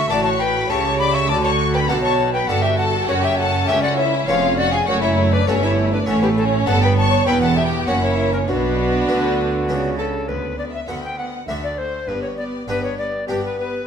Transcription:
Already playing: violin section E5
0.09 double bass section A1, harpsichord A2 A3 D4 F#4, cello section A2, viola section F#4, violin section D5 D6, recorder A5
0.24 violin section C#5 C#6, recorder A5
0.39 violin section B4 B5, recorder G5
0.69 double bass section C#2, cello section C#3, harpsichord C#3 A3 E4 G4, viola section G4, violin section C#5 C#6, recorder A5
0.99 violin section D5 D6, recorder B5
1.14 violin section E5 E6, recorder C#6
1.29 double bass section D2, cello section D3, harpsichord D3, viola section F#4, violin section D5 D6, recorder A5
1.44 violin section C#5 C#6, recorder A5
1.74 violin section B4 B5, recorder G5
1.88 double bass section B1, cello section B2, harpsichord B2 A3 D4 F#4, viola section F#4, violin section A4 A5, recorder F#5
2.04 violin section C#5 C#6, recorder A5
2.33 violin section B4 B5, recorder G5
2.47 double bass section G1, cello section G2, harpsichord G2 A3 D4 F#4, viola section F#4, violin section A4 A5, recorder F#5
2.62 violin section G4 G5, recorder E5
2.77 violin section A4 A5, recorder F#5
3.06 double bass section F#1, cello section F#2, harpsichord F#2, viola section C#4, violin section F#4 F#5, recorder C#5
3.23 violin section G4 G5, recorder E5
3.37 violin section A4 A5, recorder F#5
3.67 double bass section C#2, cello section C#2, harpsichord C#2 A3 C#4 F#4, violin section G4 G5, recorder E5
3.82 violin section F#4 F#5, recorder D5
3.97 violin section E4 E5, recorder C#5
4.27 double bass section F1, cello section F2, harpsichord F2 B3 C#4 G#4, viola section C#4, violin section F4 F5, recorder C#5
4.57 violin section F#4 F#5, recorder D5
4.72 violin section G#4 G#5, recorder F5
4.87 double bass section F#1, harpsichord F#2, cello section F#2, viola section A3, violin section F#4 F#5, recorder C#5
5.01 violin section E4 E5, recorder C#5
5.32 violin section D4 D5, recorder B4
5.47 double bass section G1, cello section G2, harpsichord G2 A3 C#4 F#4, viola section A3, violin section C#4 C#5, recorder A4
5.63 violin section E4 E5, recorder C#5
5.92 violin section D4 D5, recorder B4
6.06 double bass section A1, harpsichord A2 A3 C#4 F#4, cello section A2, viola section A3, violin section C#4 C#5, recorder A4
6.22 violin section B3 B4, recorder G4
6.37 violin section C#4 C#5, recorder A4
6.66 double bass section G1, harpsichord G2 B3 D4, cello section G2, viola section B3, violin section A4 A5, recorder F#5
6.82 violin section B4 B5, recorder G5
6.97 violin section C#5 C#6, recorder A5
7.26 double bass section E1, cello section E2, harpsichord E2 B3 E4, viola section B3, violin section B4 B5, recorder G5
7.41 violin section A4 A5, recorder F#5
7.57 violin section G4 G5, recorder E5
7.87 double bass section F#1, harpsichord F#2 A#3 C#4, cello section F#2, viola section A#3, violin section F#4 F#5, recorder C#5
8.02 violin section E4 E5, recorder C#5
8.33 violin section C#4 C#5, recorder A#4
8.47 double bass section B1, cello section B2, harpsichord B2, violin section B3 B4, viola section D4, recorder F#4
9.07 double bass section D2, cello section D3, harpsichord D3 B3 D4
9.68 double bass section C#2, cello section C#3, harpsichord C#3 B3 D4
9.99 violin section A4, recorder A4
10.28 double bass section D2, cello section D2, harpsichord D2, viola section B3, violin section F#4 B4, recorder B4
10.58 viola section B3, violin section F#4 D5, recorder D5
10.73 violin section E5, recorder E5
10.88 double bass section D2, harpsichord D2 B3 F#4, cello section D2, viola section B3, violin section F#4 F#5, recorder F#5
11.03 violin section G5, recorder G5
11.17 viola section B3, violin section F#4 F#5, recorder F#5
11.47 double bass section D2, harpsichord D2 A3 D4 F#4, cello section D2, viola section A3, violin section F#4 E5, recorder E5
11.63 violin section D5, recorder D5
11.78 viola section A3, violin section F#4 C5, recorder C5
12.08 double bass section G1, cello section G2, harpsichord G2, viola section B3, violin section G4 B4, recorder B4
12.22 recorder C#5, violin section C#5
12.37 viola section B3, violin section G4 D5, recorder D5
12.68 double bass section G1, cello section G2, harpsichord G2 B3 D4 G4, viola section B3, violin section G4 B4, recorder B4
12.83 violin section C#5, recorder C#5
12.97 viola section B3, violin section G4 D5, recorder D5
13.28 double bass section G1, cello section G2, harpsichord G2 B3 D4 G4, viola section B3, recorder G4, violin section G4
13.43 violin section B4, recorder B4
13.57 viola section B3, violin section G4 B4, recorder B4

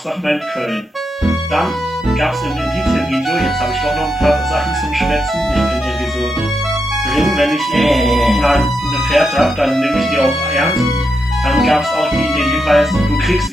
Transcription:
0.41 bandoneon E5
0.67 bandoneon D#5
0.95 bandoneon C#5
1.21 upright bass E2, nylon-string guitar B2 E3 G#3 B3 E4, violin section C#6
1.50 bandoneon B4
1.76 violin section B5
2.03 upright bass B1, nylon-string guitar B2 E3 G#3 B3 E4, bandoneon A4
2.24 violin section A5
2.31 bandoneon B4, violin section G#5
2.50 bandoneon F#5
2.58 bandoneon E5
2.85 upright bass E2, nylon-string guitar B2 E3 G#3 B3 E4
3.12 bandoneon E5
3.25 bandoneon F#5
3.39 upright bass F#1, nylon-string guitar C#3 F#3 A3 C#4 F#4, violin section B5
3.93 violin section A5
4.20 upright bass C#2, nylon-string guitar C#3 F#3 A3 C#4 F#4
4.74 bandoneon G#5
5.00 upright bass F#1, nylon-string guitar C#3 F#3 A3 C#4 F#4, bandoneon F#5
5.28 bandoneon E5
5.35 upright bass A#1
5.41 upright bass B1
5.48 upright bass C2
5.55 upright bass C#2, nylon-string guitar C#3 E3 G#3 C#4 E4, violin section G#5
5.81 bandoneon D#5
6.09 violin section C#6
6.36 upright bass G#1, nylon-string guitar C#3 E3 G#3 C#4 E4, bandoneon C#5
6.64 bandoneon E5
6.91 bandoneon G#5
7.17 upright bass C#2, nylon-string guitar C#3 E3 G#3 C#4 E4
7.48 bandoneon G#5
7.59 bandoneon B5
7.72 upright bass B1, nylon-string guitar B2 E3 G#3 B3 E4, violin section B5
8.55 upright bass B1, nylon-string guitar B2 F#3 B3 D#4 F#4
8.83 upright bass B1, violin section D#6
9.12 bandoneon G#5
9.37 upright bass F#1, nylon-string guitar B2 F#3 B3 D#4 F#4, bandoneon F#5
9.67 bandoneon E5
9.92 upright bass E2, nylon-string guitar B2 E3 G#3 B3 E4, violin section C#6
10.23 bandoneon C#5
10.75 upright bass B1, nylon-string guitar B2 E3 G#3 B3 E4, bandoneon B4
11.02 violin section B5
11.32 bandoneon G#5
11.57 upright bass E2, nylon-string guitar B2 E3 G#3 B3 E4, bandoneon F#5
11.84 bandoneon E5
12.11 upright bass C#2, nylon-string guitar C#3 E3 G#3 B3 E4, violin section C#6
12.39 bandoneon D#5
12.65 violin section B5
12.93 upright bass G#1, nylon-string guitar C#3 E3 G#3 B3 E4, bandoneon C#5

